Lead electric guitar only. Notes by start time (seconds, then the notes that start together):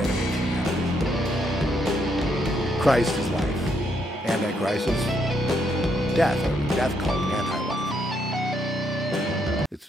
1.06 B4 D5
1.25 B4 D5
1.45 B4 D5
1.66 D4 B4
1.86 D4 B4
2.07 D4 B4
2.27 F#4 A4
2.46 F#4 A4
2.66 F#4 A4
2.87 B4
4.68 B4
4.89 D5
5.09 E5
5.30 B4
7.10 D6
7.52 C6
7.71 D6
7.92 B5
8.11 A5
8.33 F#5
8.53 D5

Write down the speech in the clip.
enemy of humanity. Christ is life. Antichrist is death or death cult, anti-life. It's,